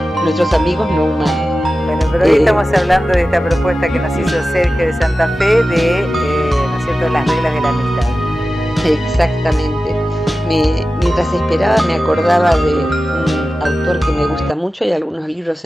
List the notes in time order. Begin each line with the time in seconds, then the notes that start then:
Already playing: A#3 C4 D#4 G4 C5 G5 D6
0.13 G2 C4
0.17 C6
0.51 D#2 G4 A#5, kick, closed hi-hat
0.89 D#2 C4
1.26 D#2 G4 G5, snare, closed hi-hat
1.63 D#2 A#3 A#5
2.01 C#2 F3 C#4 G#4 F5, kick, closed hi-hat
2.38 C#2 C#4
2.76 C#2 A#3, snare, closed hi-hat
3.14 F2 C#4, kick
3.51 C#2 G#4, kick, closed hi-hat
3.88 C#2 C#4
4.26 C#2 G#4 G6, snare, closed hi-hat
4.64 C#2 A#3, kick
5.01 B1 B2 F#3 F#4 D#5 F#6, kick, closed hi-hat
5.38 B1 D#4 F6
5.75 B1 A#3, snare, closed hi-hat
6.13 D#2 D#4 D#6
6.51 B1 F#4 C#6, kick, closed hi-hat
6.89 B1 D#4
7.26 B1 F#4 B5, snare, closed hi-hat
7.63 B1 A#3 D#6
8.01 G#1 D#3 G#4 B5, kick, closed hi-hat
8.39 G#1 D#4
8.76 G#1 B3, snare, closed hi-hat
9.14 B1 D#4, kick
9.52 G#1 G#4, kick, closed hi-hat
9.89 G#1 D#4
10.27 G#1 G#4, snare, closed hi-hat
10.64 G#1 B3, kick
11.02 D#2 A#3 C4 G4 C6, kick, closed hi-hat
11.39 D#2 C4
11.77 D#2 A#3 D#6, snare, closed hi-hat
12.14 G2 C4
12.46 F6
12.51 D#2 G4 D#6, kick, closed hi-hat
12.89 D#2 C4 F6
13.27 D#2 G4, snare, closed hi-hat
13.64 D#2 A#3 G6
14.01 C#2 F3 C#4 G#4 F5 D#6, kick, closed hi-hat
14.39 C#2 C#4